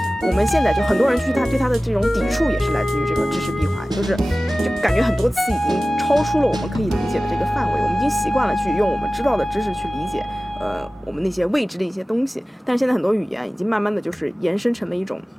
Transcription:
Already playing: F#2 A#5
0.04 closed hi-hat
0.19 A#3 D#4 F4 A#4 F#5, muted upright bass stroke, open hi-hat
0.31 C#2 G#5, kick, open hi-hat
0.48 G#5, kick, ride
0.79 D#5
0.88 D#2 A#3 C#4 E4 G4, kick, open hi-hat
1.08 E5
1.16 E2 D#5, closed hi-hat
1.33 A#3 C#4 E4 G4 C#5
1.45 A#1, kick, open hi-hat
1.74 closed hi-hat
2.02 G#1 A#4, kick, open hi-hat
2.20 A#3 B3 D#4 F#4 C#5
2.31 D#5, closed hi-hat
2.59 B1 G#4, kick, open hi-hat
2.88 closed hi-hat
3.16 F#1 A3 C#4 E4 G#4, kick, open hi-hat
3.33 snare
3.45 closed hi-hat
3.61 F#2, open hi-hat
3.72 B1
3.90 snare
4.02 snare
4.18 E2 G#3 B3 D#4 F#4, muted upright bass stroke, kick, crash
4.30 E2 B4, kick
4.47 D#5, snare
4.58 G#3 B3 D#4 F#4, closed hi-hat
4.75 muted upright bass stroke, open hi-hat
4.88 B1 E5, kick, open hi-hat
5.18 closed hi-hat
5.36 F#5, muted upright bass stroke, open hi-hat
5.49 D#2 G#5, kick, open hi-hat
5.68 A#3 C#4 D#4 G#4, snare
5.81 closed hi-hat
6.01 open hi-hat
6.15 A#1, snare
6.52 snare
6.75 mid tom
6.90 G#1 G#2 G#3 A#3 B3 F#4 G#5, kick, crash
7.16 cymbal swell

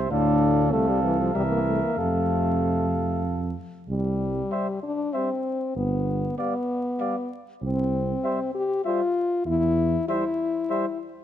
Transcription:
Already playing: C3 C5 E5
0.10 D2 A2 D4 A4 F5
0.72 C2 C3 A3 A4 F5
0.88 G3
1.03 E3
1.20 F3
1.35 C2 E3 G3 A#4 E5
1.51 A#3
1.66 A3
1.83 A#3
1.98 F2 C3 A3 A4 F5
3.89 C2 G3
4.51 G3 C5 E5
4.83 D4
5.13 G3 C4 C5 E5
5.75 G1 B3
6.38 G3 B3 D5 F5
6.99 G3 D5 F5
7.62 C2 C4
8.23 G3 C5 E5
8.54 G4
8.85 G3 F4 C5 E5
9.46 E2 E4
10.08 G3 E4 C5 E5
10.70 G3 C5 E5

